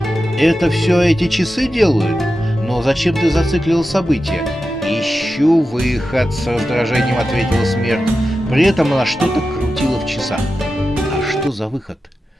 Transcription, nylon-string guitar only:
\new Staff \with { instrumentName = "Nylon-string guitar" } { \time 6/8 \key d \minor \tempo 4. = 104 <a e' a' cis''>8 <e' a' cis''>8 <e' a' cis''>8 e8 <e' a' cis''>8 <e' a' cis''>8 | a8 <e' a' cis''>8 <e' a' cis''>8 e8 <e' a' cis''>8 <e' a' cis''>8 | a8 <e' a' cis''>8 <e' a' cis''>8 e8 <e' a' cis''>8 <e' a' cis''>8 | d8 <c' d' f'>8 <c' d' f'>8 a8 <c' d' f'>8 <c' d' f'>8 |
d8 <c' d' f'>8 <c' d' f'>8 a8 <c' d' f'>8 <c' d' f'>8 | \key g \minor g8 <g' a' bes'>8 <g' a' bes'>8 d8 <g' a' d''>8 <g' a' bes'>8 | c8 <bes c' ees'>8 <bes c' ees'>8 g8 <bes c' ees'>8 <bes c' ees'>8 | c8 <a c' ees'>8 <a c' ees'>8 c8 <a c' ees'>8 <a c' ees'>8 |
d8 <a d' fis'>8 <a d' fis'>8 a8 <a d' fis'>8 <a d' fis'>8 | g8 <d' g' a'>8 <d' g' a'>8 d8 <d' g' a'>8 <d' g' a'>8 | }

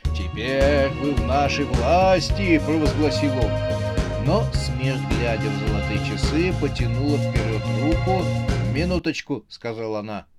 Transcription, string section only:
\new Staff \with { instrumentName = "String section" } { \time 4/4 \key ees \dorian \tempo 4 = 107 <bes ges' des''>1 | <c' bes' ees''>1 | <c' aes' f''>1 | <des' c'' f''>1 | }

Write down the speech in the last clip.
«Теперь вы в нашей власти!»— провозгласил он. Но смерть, глядя в золотые часы, потянула вперед руку. «Минуточку»,— сказала она.